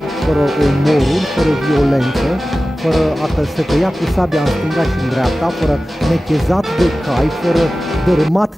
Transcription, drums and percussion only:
0.07 snare
0.15 snare
0.22 kick, snare
0.46 snare
0.61 kick, snare, hi-hat pedal
0.85 snare
1.00 kick, snare, crash
1.12 snare
1.23 snare
1.38 kick, snare, hi-hat pedal
1.62 snare
1.69 snare
1.76 kick, snare
2.00 snare
2.15 kick, snare, hi-hat pedal
2.38 snare
2.46 snare
2.52 kick, snare
2.76 snare
2.91 kick, snare, hi-hat pedal
3.15 snare
3.22 snare
3.30 kick, snare
3.42 snare
3.54 snare
3.69 kick, snare, hi-hat pedal
3.93 snare
4.00 snare
4.07 kick, snare
4.31 snare
4.46 kick, snare, hi-hat pedal
4.70 snare
4.78 snare
4.85 kick, snare
4.97 snare
5.10 snare
5.24 kick, snare, hi-hat pedal
5.48 snare
5.55 snare
5.62 kick, snare
5.87 snare
6.01 kick, snare, hi-hat pedal
6.25 snare
6.32 snare
6.40 kick, snare
6.64 snare
6.78 kick, snare, hi-hat pedal
7.02 snare
7.10 snare
7.17 kick, snare
7.29 snare
7.41 snare
7.55 kick, snare, hi-hat pedal
7.79 snare
7.87 snare
7.94 kick, snare
8.06 snare
8.18 snare

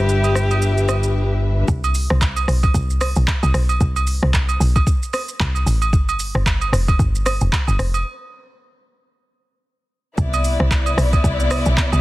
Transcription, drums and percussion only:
0.09 shaker
0.24 high agogo, shaker
0.35 cross-stick, shaker
0.51 high agogo, shaker
0.62 shaker
0.78 shaker
0.89 cross-stick, high agogo, shaker
1.03 shaker
1.68 kick, shaker
1.84 high agogo, shaker
1.95 open hi-hat, shaker
2.10 cross-stick
2.21 kick, clap, low woodblock, shaker
2.36 high agogo, shaker
2.48 cross-stick, open hi-hat, shaker
2.63 kick, high agogo, shaker
2.74 kick, shaker
2.90 shaker
3.01 cross-stick, open hi-hat, high agogo, shaker
3.16 shaker
3.28 kick, clap, low woodblock, shaker
3.43 high agogo, shaker
3.54 cross-stick, open hi-hat, shaker
3.69 high agogo, shaker
3.81 kick, shaker
3.96 high agogo, shaker
4.07 open hi-hat, shaker
4.23 cross-stick
4.34 kick, clap, low woodblock, shaker
4.49 high agogo, shaker
4.61 open hi-hat, shaker
4.76 kick, high agogo, shaker
4.87 kick, shaker
5.03 shaker
5.13 cross-stick, open hi-hat, high agogo, shaker
5.28 shaker
5.40 kick, clap, low woodblock, shaker
5.55 high agogo, shaker
5.67 open hi-hat, shaker
5.82 high agogo, shaker
5.93 kick, shaker
6.09 high agogo, shaker
6.20 open hi-hat, shaker
6.35 cross-stick
6.46 kick, clap, low woodblock, shaker
6.61 high agogo, shaker
6.73 cross-stick, open hi-hat, shaker
6.88 kick, high agogo, shaker
6.99 kick, shaker
7.15 shaker
7.26 cross-stick, open hi-hat, high agogo, shaker
7.41 shaker
7.52 kick, clap, low woodblock, shaker
7.67 high agogo, shaker
7.79 cross-stick, open hi-hat, shaker
7.94 high agogo, shaker
10.18 kick, shaker
10.34 high agogo, shaker
10.44 open hi-hat, shaker
10.60 cross-stick
10.71 kick, clap, low woodblock, shaker
10.86 high agogo, shaker
10.98 cross-stick, open hi-hat, shaker
11.13 kick, high agogo, shaker
11.24 kick, shaker
11.40 shaker
11.51 cross-stick, open hi-hat, high agogo, shaker
11.66 shaker
11.77 kick, clap, low woodblock, shaker
11.92 high agogo, shaker

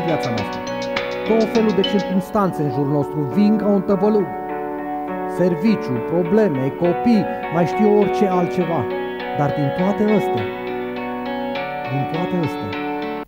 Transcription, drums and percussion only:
0.23 closed hi-hat, shaker
0.37 kick, closed hi-hat, shaker
0.53 closed hi-hat, shaker
0.67 claves
0.82 closed hi-hat, shaker
0.96 finger snap, kick, closed hi-hat, shaker
1.11 closed hi-hat, shaker
1.40 closed hi-hat, shaker
1.55 kick, closed hi-hat, shaker
1.69 closed hi-hat, shaker
1.84 claves
1.99 closed hi-hat, shaker

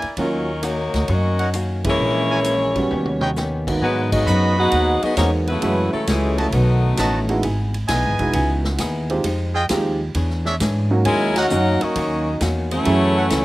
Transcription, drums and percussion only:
0.02 ride
0.17 kick, ride
0.63 hi-hat pedal, ride
0.94 snare, ride
1.08 kick, ride
1.39 ride
1.54 hi-hat pedal, ride
1.84 kick, ride
2.44 hi-hat pedal, ride
2.76 kick, ride
2.91 mid tom
3.06 mid tom
3.21 mid tom
3.36 snare, hi-hat pedal
3.67 kick, crash
3.82 kick
4.12 kick, crash
4.27 hi-hat pedal
4.72 kick, ride
5.02 ride
5.17 kick, snare, hi-hat pedal, ride
5.47 ride
5.62 kick, ride
6.07 kick, snare, hi-hat pedal, ride
6.38 ride
6.52 kick, ride
6.97 kick, snare, hi-hat pedal, ride
7.29 ride
7.43 kick, ride
7.74 ride
7.88 kick, snare, hi-hat pedal, ride
8.19 kick, ride
8.33 kick, ride
8.64 snare
8.78 kick, snare, hi-hat pedal, ride
9.10 ride
9.24 kick, ride
9.69 kick, snare, hi-hat pedal, ride
10.15 kick, ride
10.30 snare
10.45 snare
10.60 kick, snare, hi-hat pedal, ride
11.05 kick, ride
11.36 snare, ride
11.50 hi-hat pedal
11.81 ride
11.96 kick, ride
12.41 kick, snare, hi-hat pedal, ride
12.71 ride
12.85 kick, ride
13.30 kick, snare, hi-hat pedal, ride

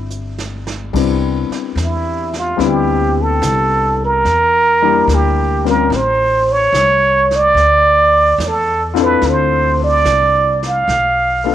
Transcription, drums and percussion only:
0.10 hi-hat pedal
0.38 snare
0.67 snare
0.94 brush sweep, kick, snare, crash
1.52 snare
1.77 snare, hi-hat pedal
2.33 snare
2.60 brush sweep, snare
3.42 snare, hi-hat pedal
4.25 brush sweep, snare
5.09 snare, hi-hat pedal
5.66 snare
5.92 brush sweep, snare
6.74 snare, hi-hat pedal
7.31 snare
7.57 brush sweep, snare
8.40 snare, hi-hat pedal
8.96 snare
9.22 brush sweep, snare
10.05 snare, hi-hat pedal
10.63 snare
10.89 brush sweep, snare

